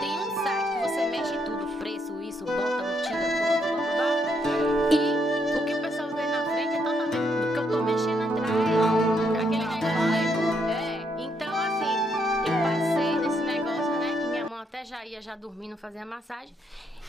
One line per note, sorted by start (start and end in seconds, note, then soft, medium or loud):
0.00 1.14 G3 medium
0.00 0.24 D4 medium
0.00 0.36 G4 medium
0.00 0.28 A4 medium
0.00 2.41 B4 medium
0.00 0.34 A5 medium
0.28 3.21 A4 soft
0.33 3.50 G4 medium
0.33 0.83 G5 medium
0.81 3.13 E4 medium
0.81 1.13 E5 medium
1.11 1.63 D5 medium
1.17 1.24 D4 medium
1.24 1.30 D4 soft
1.30 1.38 D4 soft
1.39 1.46 D4 soft
1.47 1.52 D4 soft
1.52 3.77 D4 soft
2.45 6.61 B3 medium
2.45 2.82 B4 medium
2.80 3.07 D5 medium
3.06 3.12 G5 medium
3.11 3.21 E4 medium
3.11 3.61 E5 loud
3.21 3.27 E4 medium
3.27 3.34 E4 medium
3.35 3.42 E4 medium
3.43 3.49 E4 medium
3.50 3.55 E4 medium
3.56 3.63 E4 medium
3.61 4.26 E4 medium
3.61 3.76 D5 medium
3.76 4.44 D4 medium
3.76 4.28 D5 medium
4.23 6.46 E4 medium
4.23 7.38 G4 medium
4.23 4.46 E5 medium
4.44 6.46 D3 medium
4.44 4.59 D4 medium
4.44 4.54 D5 medium
4.53 4.63 E5 medium
4.59 6.11 D4 medium
4.59 6.13 D5 medium
6.12 6.79 D4 medium
6.12 6.50 D5 medium
6.46 6.74 E4 medium
6.46 6.86 E5 medium
6.74 9.82 E4 soft
6.79 7.06 D4 medium
6.85 7.16 D5 medium
7.06 10.79 D4 soft
7.12 8.48 B2 medium
7.12 7.72 B3 medium
7.12 7.65 B4 medium
7.68 7.82 A4 medium
7.73 8.29 B3 medium
7.79 8.49 A3 medium
7.84 8.38 A4 medium
8.30 12.43 B3 medium
8.37 8.53 B4 medium
8.47 10.48 A2 medium
8.47 8.55 A3 medium
8.51 9.51 A4 medium
8.55 8.63 A3 soft
8.64 9.80 E3 soft
8.64 8.71 A3 soft
8.72 8.78 A3 soft
8.79 8.87 A3 soft
8.79 10.16 A3 soft
8.87 8.93 A3 soft
8.93 9.02 A3 soft
8.99 9.08 A3 soft
8.99 9.99 B3 soft
9.09 9.17 A3 soft
9.17 9.23 A3 soft
9.17 10.18 E4 soft
9.23 9.32 A3 soft
9.32 13.75 A3 soft
9.81 11.80 E3 medium
9.81 9.89 E4 medium
9.81 10.77 E5 loud
9.90 9.96 E4 medium
9.97 11.31 B3 soft
9.97 10.04 E4 medium
10.04 10.10 E4 medium
10.10 10.18 E4 medium
10.19 10.25 E4 medium
10.19 11.49 E4 soft
10.25 10.34 E4 medium
10.34 10.48 E4 medium
10.34 11.65 G4 soft
10.49 12.48 E4 medium
10.49 11.82 B4 soft
11.47 12.13 G4 medium
11.51 11.85 G5 medium
11.81 14.48 A4 medium
11.81 12.19 A5 medium
12.13 14.44 G4 medium
12.18 12.48 G5 medium
12.46 14.43 E3 medium
12.46 12.54 E4 medium
12.46 12.98 E5 medium
12.54 12.59 E4 soft
12.60 12.68 E4 medium
12.69 12.77 E4 medium
12.77 12.83 E4 medium
12.84 13.61 E4 soft
12.95 13.12 D4 medium
12.95 13.13 D5 medium
13.12 13.25 D4 medium
13.12 13.20 D5 medium
13.18 13.28 B4 medium
13.25 13.76 D4 medium
13.25 13.62 D5 medium
13.62 14.48 E4 medium
13.62 13.80 E5 medium
13.77 14.48 D4 medium
13.77 14.48 D5 medium
14.44 14.48 G4 medium